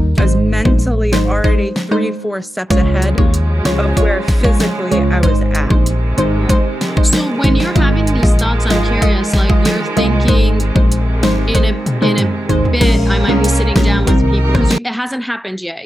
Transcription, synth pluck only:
0.18 0.61 G#3 medium
0.18 0.61 D#4 medium
0.18 0.62 C5 loud
0.65 0.85 G#3 medium
0.65 0.85 D#4 medium
0.65 0.85 C5 medium
1.12 1.32 G#3 medium
1.12 1.32 D#4 medium
1.12 1.33 C5 medium
1.44 1.64 G#3 medium
1.44 1.64 D#4 medium
1.44 1.64 C5 loud
1.91 2.07 G#3 medium
1.91 2.07 D#4 medium
1.91 2.07 C5 medium
2.70 3.14 G#3 medium
2.70 3.14 F4 medium
2.70 3.14 C#5 loud
3.18 3.38 G#3 medium
3.18 3.38 F4 medium
3.18 3.38 C#5 medium
3.65 3.85 G#3 medium
3.65 3.85 F4 medium
3.65 3.85 C#5 medium
3.96 4.17 G#3 medium
3.96 4.17 F4 medium
3.96 4.17 C#5 loud
4.44 4.64 G#3 medium
4.44 4.64 F4 medium
4.44 4.64 C#5 medium
4.91 5.11 G#3 medium
4.91 5.11 F4 medium
4.91 5.12 C#5 medium
5.23 5.67 G#3 loud
5.23 5.67 D#4 medium
5.23 5.67 C5 loud
5.70 5.90 G#3 medium
5.70 5.90 D#4 medium
5.70 5.91 C5 medium
6.18 6.38 G#3 medium
6.18 6.38 D#4 medium
6.18 6.38 C5 medium
6.49 6.69 G#3 medium
6.49 6.69 D#4 medium
6.49 6.69 C5 loud
6.97 7.17 G#3 medium
6.97 7.17 D#4 medium
6.97 7.17 C5 medium
7.44 7.64 G#3 medium
7.44 7.64 D#4 medium
7.44 7.64 C5 medium
7.75 8.19 G#3 loud
7.75 8.19 F4 medium
7.75 8.19 D#5 loud
8.23 8.43 G#3 medium
8.23 8.43 F4 medium
8.23 8.43 D#5 medium
8.70 8.90 G#3 medium
8.70 8.90 F4 medium
8.70 8.90 D#5 medium
9.02 9.22 G#3 medium
9.02 9.22 F4 medium
9.02 9.22 D#5 loud
9.49 9.69 G#3 medium
9.49 9.69 F4 medium
9.49 9.69 D#5 medium
9.96 10.16 G#3 medium
9.96 10.17 F4 medium
9.96 10.17 D#5 medium
10.28 10.72 G#3 loud
10.28 10.72 D#4 medium
10.28 10.72 C5 loud
10.75 10.95 G#3 medium
10.75 10.96 D#4 medium
10.75 10.96 C5 medium
11.23 11.43 G#3 medium
11.23 11.43 D#4 medium
11.23 11.43 C5 medium
11.54 11.74 G#3 medium
11.54 11.75 D#4 medium
11.54 11.75 C5 loud
12.02 12.22 G#3 medium
12.02 12.22 D#4 medium
12.02 12.22 C5 medium
12.49 12.69 G#3 medium
12.49 12.69 D#4 medium
12.49 12.69 C5 medium
12.81 13.24 G#3 loud
12.81 13.25 C#4 medium
12.81 13.25 A#4 loud
13.28 13.48 G#3 medium
13.28 13.48 C#4 medium
13.28 13.48 A#4 medium
13.76 13.95 G#3 medium
13.76 13.96 C#4 medium
13.76 13.96 A#4 medium
14.07 14.27 D#3 medium
14.07 14.27 C4 medium
14.07 14.27 A#4 loud
14.54 14.74 D#3 medium
14.54 14.74 C4 medium
14.54 14.75 A#4 medium

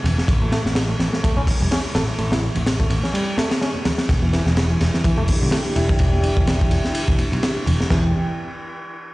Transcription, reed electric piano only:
0.42 0.51 A3 medium
0.52 0.61 A3 medium
0.89 0.96 A3 medium
1.13 1.20 A3 medium
1.24 1.36 A3 medium
1.37 1.41 C#4 loud
1.61 1.67 G3 medium
1.71 1.80 C#4 medium
1.95 2.03 A4 medium
2.19 2.31 A3 medium
2.32 2.42 E4 medium
2.80 3.02 A3 medium
3.03 3.13 C#4 medium
3.14 3.37 G3 loud
3.38 3.50 A3 loud
3.62 3.70 C#4 medium
4.23 4.32 E3 medium
4.33 4.41 E3 medium
4.70 4.77 E3 medium
4.94 5.01 E3 medium
5.05 5.17 E3 medium
5.18 5.22 A3 loud
5.42 5.48 D3 medium
5.52 5.60 A3 medium
5.76 5.84 E4 medium
7.90 8.12 E3 medium

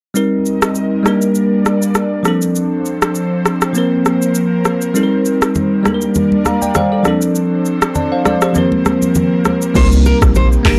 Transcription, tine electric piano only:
0.14 1.02 G3 medium
0.14 1.05 C4 medium
0.14 1.06 D#4 medium
0.14 1.06 A#4 medium
1.03 2.22 G3 medium
1.03 2.23 A#3 medium
1.03 2.23 D4 medium
1.08 2.24 A#4 medium
2.23 3.71 F3 medium
2.23 3.72 C4 medium
2.23 3.73 D4 medium
2.28 3.74 A4 medium
3.73 4.92 F3 medium
3.73 4.93 A#3 medium
3.73 4.93 C4 medium
3.78 4.94 A#4 medium
4.94 5.82 G3 medium
4.94 5.85 C4 medium
4.94 5.86 D#4 medium
4.94 5.03 A4 medium
5.03 5.89 A#4 medium
5.83 7.02 G3 medium
5.83 7.03 A#3 medium
5.83 7.03 D4 medium
5.88 5.94 A4 medium
5.94 6.49 A#4 medium
6.45 6.61 F5 medium
6.45 6.61 A#5 medium
6.62 6.75 D5 medium
6.62 6.75 G5 medium
6.75 6.91 C5 medium
6.75 6.91 F5 medium
6.92 7.07 A4 medium
6.92 7.20 D5 medium
7.03 8.51 F3 medium
7.03 8.52 C4 medium
7.03 8.53 D4 medium
7.08 7.95 A4 medium
7.95 8.11 D5 medium
7.95 8.11 A5 medium
8.12 8.25 C5 medium
8.12 8.25 F5 medium
8.25 8.41 A4 medium
8.25 8.41 D5 medium
8.42 8.71 G4 medium
8.42 8.70 C5 medium
8.53 9.72 F3 medium
8.53 9.73 A#3 medium
8.53 9.73 C4 medium
8.58 9.74 A#4 medium
9.74 10.65 G3 medium
9.74 10.62 A#3 medium
9.74 10.65 C4 medium
9.74 10.66 D#4 medium
9.74 10.66 A#4 medium
10.63 10.78 A#3 medium
10.63 10.78 D4 medium
10.68 10.78 G4 medium

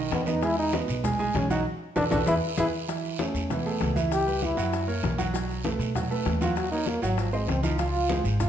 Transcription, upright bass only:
0.11 0.83 E2 loud
0.88 1.31 B1 medium
1.34 1.63 B1 loud
1.96 2.08 B1 medium
2.12 2.23 B1 loud
2.27 2.39 E2 loud
2.58 2.69 E2 loud
3.34 3.77 E2 medium
3.81 4.52 C#2 medium
4.57 5.00 F#2 medium
5.03 5.75 B1 loud
5.79 6.22 B2 medium
6.26 6.97 D#2 loud
7.02 7.45 G#1 medium
7.48 8.19 C#2 medium
8.24 8.48 G#1 medium

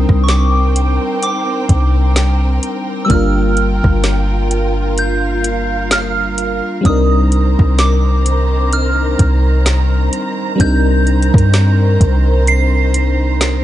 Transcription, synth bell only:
0.00 0.26 D#6 medium
0.24 0.29 C#6 medium
0.30 1.22 D6 medium
1.23 3.10 D6 medium
3.05 3.10 E6 medium
3.11 4.94 F6 loud
4.99 5.88 G6 medium
5.92 6.88 F6 medium
6.86 7.82 D#6 loud
7.80 8.76 D6 medium
8.73 10.66 F6 loud
10.61 12.53 G6 loud
12.48 13.38 C7 loud

